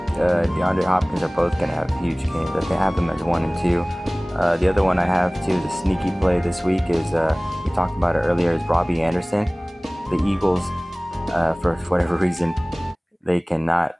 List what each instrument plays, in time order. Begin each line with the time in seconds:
Already playing: tine electric piano G3 A#3 D4 F4 A4 A#4, flute A#5
0.07 fingered electric bass G1, clean electric guitar F3 A#3 D4 G4, kick, snare, closed hi-hat
0.29 fingered electric bass G2, muted clean electric guitar stroke, closed hi-hat
0.43 fingered electric bass D#2, clean electric guitar G3 A#3 D4 A#4, tine electric piano G3 A#3 D4 D#4 A#4, kick, closed hi-hat
0.48 flute C6
0.65 closed hi-hat
0.80 muted clean electric guitar stroke, muted fingered electric bass stroke, closed hi-hat
1.01 fingered electric bass D2, clean electric guitar G3 A#3 D4 A#4, flute A#5, kick, closed hi-hat
1.16 flute G5, snare, closed hi-hat, tambourine
1.37 fingered electric bass C2, muted clean electric guitar stroke, closed hi-hat
1.52 fingered electric bass B1, clean electric guitar G3 A#3 D4 G4, kick, open hi-hat
1.73 muted clean electric guitar stroke, closed hi-hat
1.86 fingered electric bass C2, clean electric guitar D#3 A#3 C4 G4, tine electric piano G3 A#3 C4 D#4 A#4, kick, closed hi-hat
1.91 flute A#5
2.10 closed hi-hat
2.25 flute D6, muted clean electric guitar stroke, kick, closed hi-hat
2.44 clean electric guitar D#3 A#3 C4 G4, tine electric piano G3 A#3 C4 D#4 A#4, closed hi-hat
2.59 fingered electric bass F#1, tine electric piano F#3 A3 C#4 E4 G#4, snare, closed hi-hat, tambourine
2.64 flute C#6
2.69 tine electric piano A4
2.81 muted clean electric guitar stroke, closed hi-hat
2.97 fingered electric bass A1, clean electric guitar E3 A3 C#4 F#4, kick, snare, closed hi-hat
3.18 flute G#5, muted clean electric guitar stroke, closed hi-hat
3.32 fingered electric bass F1, tine electric piano F3 G#3 C4 D#4 G#4, clean electric guitar G#3 C4 D#4 A#4, closed hi-hat
3.54 closed hi-hat
3.69 muted clean electric guitar stroke, kick, closed hi-hat
3.89 clean electric guitar G#3 C4 D#4 A#4, closed hi-hat
4.04 fingered electric bass G#1, tine electric piano F#3 G#3 B3 D#4 G#4, muted clean electric guitar stroke, snare, closed hi-hat, tambourine
4.26 fingered electric bass G#1, muted clean electric guitar stroke, closed hi-hat
4.41 open hi-hat
4.62 fingered electric bass F#1, clean electric guitar F#3 B3 D#4 G#4, kick, closed hi-hat
4.75 fingered electric bass G1, tine electric piano F3 G3 A#3 D4 G4, clean electric guitar F3 A#3 D4 G4, flute G5, kick, closed hi-hat
5.00 closed hi-hat
5.13 muted clean electric guitar stroke, closed hi-hat
5.32 fingered electric bass G1, tine electric piano F3 G3 A#3 D4 F4, clean electric guitar F3 A#3 D4 G4, closed hi-hat
5.48 tine electric piano F3 G3 A#3 D4 G#4, flute A#5, snare, closed hi-hat, tambourine
5.58 tine electric piano A#4
5.70 muted clean electric guitar stroke, closed hi-hat
5.85 fingered electric bass G1, clean electric guitar F3 A#3 D4 G4, flute G5, kick, closed hi-hat
6.06 fingered electric bass G2, muted clean electric guitar stroke, closed hi-hat
6.20 fingered electric bass F1, tine electric piano F3 G#3 C4 D#4 G#4, clean electric guitar G#3 C4 D#4 A#4, flute F5, kick, closed hi-hat
6.43 closed hi-hat
6.58 muted clean electric guitar stroke, muted fingered electric bass stroke, closed hi-hat
6.78 fingered electric bass G1, clean electric guitar G#3 C4 D#4 A#4, kick, closed hi-hat
6.93 fingered electric bass G#1, flute G#5, snare, closed hi-hat, tambourine
7.15 flute A#5, muted clean electric guitar stroke, closed hi-hat
7.26 flute B5, open hi-hat
7.30 fingered electric bass G1, clean electric guitar G#3 C4 D#4 G#4, flute C6, kick
7.51 muted clean electric guitar stroke, snare, closed hi-hat
7.64 fingered electric bass G#1, clean electric guitar D#3 A#3 C4 G4, tine electric piano A#3 C4 G4 G#4, kick, closed hi-hat
7.68 flute A#5
7.88 closed hi-hat
8.02 flute G#5, muted clean electric guitar stroke, kick, closed hi-hat
8.21 tine electric piano G#3 A#3 C4 G#4, clean electric guitar A#3 C4 G4, closed hi-hat
8.25 clean electric guitar D#3
8.38 snare, closed hi-hat
8.59 muted clean electric guitar stroke, closed hi-hat
8.74 fingered electric bass A#1, clean electric guitar D#3 A#3 C4 G4, kick, snare, closed hi-hat
8.95 muted clean electric guitar stroke, closed hi-hat
9.10 clean electric guitar D#3 A#3 C4 G#4, closed hi-hat
9.14 flute F5
9.31 muted clean electric guitar stroke
9.46 clean electric guitar D#3 A#3 C4 G4, flute G5, kick, closed hi-hat
9.67 muted clean electric guitar stroke, closed hi-hat
9.83 flute A#5, muted fingered electric bass stroke, snare, closed hi-hat
10.02 fingered electric bass C2, tine electric piano G3 A#3 C4 G#4, muted clean electric guitar stroke, closed hi-hat
10.06 flute C6
10.17 fingered electric bass F1, tine electric piano F3 G3 D4 G4, clean electric guitar F3 G#3 D4 G4, kick, closed hi-hat
10.22 tine electric piano G#3, flute D6
10.40 muted clean electric guitar stroke, snare, closed hi-hat
10.50 flute D6
10.55 clean electric guitar F3 G#3 D4 G4, flute C6, closed hi-hat
10.78 closed hi-hat
10.91 muted clean electric guitar stroke, closed hi-hat
10.95 flute A#5
11.11 fingered electric bass F1, tine electric piano F3 G#3 D4 G#4, clean electric guitar F3 G#3 D4 G4, closed hi-hat
11.27 snare, closed hi-hat
11.48 muted clean electric guitar stroke
11.63 fingered electric bass F1, clean electric guitar F3 G#3 D4 G4, kick, closed hi-hat
11.84 fingered electric bass F2, muted clean electric guitar stroke, closed hi-hat
11.99 clean electric guitar F3 G#3 D4 G#4, kick, closed hi-hat
12.05 flute G5
12.21 closed hi-hat
12.36 flute A5, muted clean electric guitar stroke, muted fingered electric bass stroke, closed hi-hat
12.56 fingered electric bass F1, clean electric guitar F3 G#3 D4 G#4, kick, closed hi-hat
12.70 fingered electric bass F1, tine electric piano D#3 A3 D4 G4, snare, closed hi-hat
12.76 flute A5
12.92 tine electric piano D#3 A3